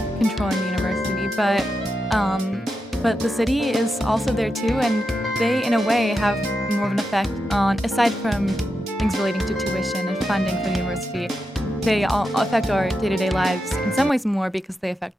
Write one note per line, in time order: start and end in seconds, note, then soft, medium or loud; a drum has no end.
0.00 0.19 F1 medium
0.00 0.60 A3 medium
0.00 0.60 F4 medium
0.00 0.60 G4 medium
0.00 0.61 D5 medium
0.24 0.37 A4 medium
0.24 closed hi-hat medium
0.37 0.48 F2 medium
0.37 kick medium
0.51 0.89 C5 medium
0.51 snare loud
0.51 closed hi-hat medium
0.77 1.00 D2 medium
0.77 1.30 A3 medium
0.77 1.30 F4 medium
0.77 1.31 G4 medium
0.77 1.31 D5 medium
0.77 kick medium
0.77 closed hi-hat medium
0.91 1.41 C5 medium
1.05 1.27 C2 medium
1.05 closed hi-hat medium
1.32 closed hi-hat medium
1.44 1.58 A3 medium
1.44 1.58 F4 medium
1.44 1.58 G4 medium
1.44 1.57 D5 medium
1.44 1.58 D5 medium
1.57 1.80 B1 medium
1.57 2.01 B3 medium
1.57 2.01 D#4 medium
1.57 2.01 A#4 medium
1.57 2.01 C#5 medium
1.57 1.76 D#5 medium
1.57 snare loud
1.57 closed hi-hat medium
1.81 1.86 E5 medium
1.85 2.07 B1 medium
1.85 2.39 F5 medium
1.85 closed hi-hat medium
2.11 2.34 A#1 medium
2.11 2.75 A#3 medium
2.11 2.76 D4 medium
2.11 2.76 A4 medium
2.11 2.76 C5 medium
2.11 kick loud
2.11 closed hi-hat medium
2.39 closed hi-hat medium
2.52 2.63 A#2 medium
2.67 snare loud
2.67 closed hi-hat medium
2.92 3.15 F2 medium
2.92 3.46 A#3 medium
2.92 3.46 D4 medium
2.92 3.46 A4 medium
2.92 3.00 C#5 medium
2.92 kick medium
2.92 closed hi-hat medium
3.00 3.50 D5 medium
3.20 3.42 D2 medium
3.20 closed hi-hat medium
3.47 kick medium
3.47 closed hi-hat medium
3.59 4.13 A#3 medium
3.59 4.13 D4 medium
3.59 4.13 A4 medium
3.59 4.14 C5 medium
3.59 snare soft
3.74 3.99 F5 medium
3.74 snare loud
3.74 closed hi-hat medium
4.00 4.28 C#2 medium
4.00 4.26 A5 medium
4.00 kick medium
4.00 closed hi-hat medium
4.16 snare soft
4.26 4.50 D2 medium
4.26 4.91 A3 medium
4.26 4.91 D4 medium
4.26 4.91 F4 medium
4.26 4.34 A#4 medium
4.26 kick loud
4.26 closed hi-hat medium
4.34 4.95 C5 medium
4.55 4.84 A4 medium
4.55 closed hi-hat medium
4.68 4.79 D3 medium
4.68 kick medium
4.82 5.23 C5 medium
4.82 snare loud
4.82 closed hi-hat medium
5.08 5.31 A#2 medium
5.08 5.61 A3 medium
5.08 5.62 D4 medium
5.08 5.62 F4 medium
5.08 5.62 C5 medium
5.08 kick medium
5.08 closed hi-hat medium
5.24 5.61 C5 medium
5.36 5.58 A2 medium
5.36 closed hi-hat medium
5.63 6.14 D5 medium
5.63 closed hi-hat medium
5.76 6.16 A3 medium
5.76 6.16 D4 medium
5.76 6.17 F4 medium
5.76 6.17 A4 medium
5.76 snare soft
5.90 snare loud
5.90 closed hi-hat medium
6.16 6.39 C2 medium
6.16 7.02 G#3 medium
6.16 7.03 C4 medium
6.16 7.03 E4 medium
6.16 7.03 A#4 medium
6.16 6.42 D#5 medium
6.16 kick medium
6.16 closed hi-hat medium
6.43 6.65 C2 loud
6.43 6.94 C5 medium
6.43 closed hi-hat medium
6.71 closed hi-hat medium
6.84 6.95 C3 medium
6.98 snare loud
6.98 closed hi-hat medium
7.23 7.46 E2 medium
7.23 7.77 G#3 medium
7.23 7.77 C4 medium
7.23 7.78 E4 medium
7.23 7.78 A#4 medium
7.23 kick medium
7.23 closed hi-hat medium
7.51 7.73 C2 medium
7.51 kick medium
7.51 closed hi-hat medium
7.78 kick medium
7.78 closed hi-hat medium
7.90 8.44 G#3 medium
7.90 8.45 C4 medium
7.90 8.45 E4 medium
7.90 8.45 A#4 medium
8.05 snare loud
8.05 closed hi-hat medium
8.32 8.59 E1 medium
8.32 kick medium
8.32 closed hi-hat medium
8.47 snare soft
8.59 8.81 F1 medium
8.59 9.23 G3 medium
8.59 9.23 D4 medium
8.59 9.23 F4 medium
8.59 9.23 A4 medium
8.59 kick loud
8.59 closed hi-hat medium
8.86 9.12 A4 medium
8.86 closed hi-hat medium
9.00 9.11 F2 medium
9.00 kick medium
9.13 9.51 C5 medium
9.13 snare medium
9.13 closed hi-hat medium
9.39 9.62 D2 medium
9.39 9.93 G3 medium
9.39 9.93 D4 medium
9.39 9.93 F4 medium
9.39 9.93 A4 medium
9.39 kick medium
9.39 closed hi-hat medium
9.56 10.10 C5 medium
9.66 9.89 C2 medium
9.66 closed hi-hat medium
9.95 closed hi-hat medium
10.07 10.21 G3 medium
10.07 10.21 D4 medium
10.07 10.21 F4 medium
10.07 10.21 A4 medium
10.07 10.22 D5 medium
10.20 10.42 B1 medium
10.20 10.64 D#3 medium
10.20 10.64 B3 medium
10.20 10.64 C#4 medium
10.20 10.64 A#4 medium
10.20 10.52 D#5 medium
10.20 snare loud
10.20 closed hi-hat medium
10.47 10.69 A1 medium
10.47 11.03 F5 medium
10.47 closed hi-hat medium
10.63 snare soft
10.74 10.97 A#1 medium
10.74 11.39 D3 medium
10.74 11.39 A#3 medium
10.74 11.39 C4 medium
10.74 11.39 A4 medium
10.74 kick loud
10.74 closed hi-hat medium
11.03 closed hi-hat medium
11.15 11.26 A#2 medium
11.29 snare loud
11.29 closed hi-hat medium
11.55 11.78 D2 medium
11.55 12.09 D3 medium
11.55 12.09 A#3 medium
11.55 12.09 C4 medium
11.55 12.09 A4 medium
11.55 kick medium
11.55 closed hi-hat medium
11.82 12.04 A#1 medium
11.82 closed hi-hat medium
12.10 kick medium
12.10 closed hi-hat medium
12.23 12.76 D3 medium
12.23 12.77 A#3 medium
12.23 12.77 C4 medium
12.23 12.37 A4 medium
12.23 snare soft
12.37 12.50 C5 soft
12.37 12.49 F5 medium
12.37 12.50 A5 medium
12.37 snare loud
12.37 closed hi-hat medium
12.50 12.76 A4 medium
12.50 12.76 F5 medium
12.64 12.86 C#2 medium
12.64 12.89 A5 medium
12.64 kick medium
12.64 closed hi-hat medium
12.77 13.03 F4 medium
12.77 13.03 D5 medium
12.90 13.12 D2 medium
12.90 13.54 F3 medium
12.90 13.54 C4 medium
12.90 13.55 D4 medium
12.90 13.55 A4 medium
12.90 kick loud
12.90 closed hi-hat medium
13.12 13.21 A#4 medium
13.17 13.74 A4 medium
13.17 closed hi-hat medium
13.31 13.42 D3 medium
13.31 kick medium
13.45 snare loud
13.45 closed hi-hat medium
13.71 13.93 A2 medium
13.71 14.10 F3 medium
13.71 14.10 C4 medium
13.71 14.10 D4 medium
13.71 14.10 A4 medium
13.71 13.99 C5 medium
13.71 kick medium
13.71 closed hi-hat medium
13.97 14.10 F2 medium
13.97 14.10 D5 medium
13.97 closed hi-hat medium